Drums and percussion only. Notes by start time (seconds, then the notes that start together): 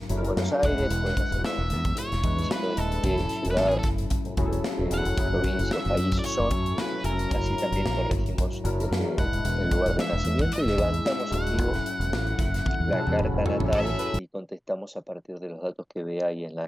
0.09 closed hi-hat
0.25 closed hi-hat
0.37 snare
0.63 kick, closed hi-hat
0.78 closed hi-hat
0.91 closed hi-hat
1.05 snare
1.17 kick, closed hi-hat
1.32 closed hi-hat
1.44 snare
1.70 closed hi-hat
1.85 kick, closed hi-hat
1.97 closed hi-hat
2.12 snare, closed hi-hat
2.23 kick, closed hi-hat
2.39 closed hi-hat
2.51 snare
2.77 closed hi-hat
2.92 closed hi-hat
3.04 kick, closed hi-hat
3.18 snare, closed hi-hat
3.29 closed hi-hat
3.45 closed hi-hat
3.57 snare
3.71 closed hi-hat
3.83 kick, snare, closed hi-hat
3.98 closed hi-hat
4.10 kick, closed hi-hat
4.25 closed hi-hat
4.37 kick, closed hi-hat
4.53 closed hi-hat
4.64 snare
4.91 closed hi-hat
5.05 closed hi-hat
5.17 kick, closed hi-hat
5.44 kick, closed hi-hat
5.59 closed hi-hat
5.71 snare
5.85 closed hi-hat
5.97 closed hi-hat
6.12 kick, closed hi-hat
6.24 closed hi-hat
6.51 kick, closed hi-hat
6.66 closed hi-hat
6.78 snare
7.04 closed hi-hat
7.19 closed hi-hat
7.31 kick, closed hi-hat
7.46 closed hi-hat
7.58 closed hi-hat
7.73 closed hi-hat
7.86 snare
8.11 kick, closed hi-hat
8.26 closed hi-hat
8.38 kick, closed hi-hat
8.53 closed hi-hat
8.65 closed hi-hat
8.80 closed hi-hat
8.93 snare
9.18 kick, closed hi-hat
9.33 closed hi-hat
9.45 closed hi-hat
9.71 kick, closed hi-hat
9.86 closed hi-hat
9.99 snare
10.25 closed hi-hat
10.39 kick, closed hi-hat
10.52 closed hi-hat
10.67 snare
10.78 kick, closed hi-hat
10.94 closed hi-hat
11.06 snare
11.20 closed hi-hat
11.32 closed hi-hat
11.47 closed hi-hat
11.59 kick, closed hi-hat
11.74 snare, closed hi-hat
11.86 closed hi-hat
12.01 closed hi-hat
12.13 snare
12.27 closed hi-hat
12.39 kick, snare, closed hi-hat
12.54 snare, closed hi-hat
12.66 kick, high tom
12.93 mid tom
13.07 mid tom
13.19 mid tom
13.46 floor tom
13.60 floor tom
13.73 kick, crash
13.87 closed hi-hat
13.99 closed hi-hat
14.14 closed hi-hat